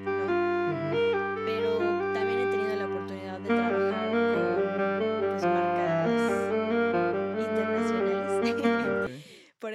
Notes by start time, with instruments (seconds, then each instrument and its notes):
Already playing: hurdy-gurdy G2
0.06 alto saxophone G4
0.28 alto saxophone F4
0.71 alto saxophone E4
0.93 alto saxophone A#4
1.13 alto saxophone G4
1.36 alto saxophone A4
1.58 alto saxophone A#4
1.79 alto saxophone F4
2.00 alto saxophone G4
2.21 alto saxophone G4
3.47 hurdy-gurdy G2, alto saxophone A#3, recorder A#4
3.70 alto saxophone G3, recorder G4
3.91 alto saxophone A3, recorder A4
4.12 alto saxophone A#3, recorder A#4
4.35 alto saxophone F3
4.55 alto saxophone G3, recorder G4
4.77 alto saxophone G3, recorder G4
4.98 alto saxophone A3, recorder A4
5.18 alto saxophone G3, recorder G4
5.42 alto saxophone F3, recorder F4
5.63 recorder F4
5.83 alto saxophone E3, recorder E5
6.03 alto saxophone A#3, recorder A#4
6.29 alto saxophone G3
6.48 alto saxophone A3, recorder A4
6.70 alto saxophone A#3, recorder A#4
6.93 alto saxophone F3
7.13 alto saxophone G3, recorder G4
7.34 alto saxophone A3, recorder A4
7.56 recorder A4
7.77 alto saxophone A#3
8.00 alto saxophone G3, recorder G4
8.41 alto saxophone A#3, recorder A#4
8.62 hurdy-gurdy G2, alto saxophone A#3, recorder A#4
8.85 alto saxophone G3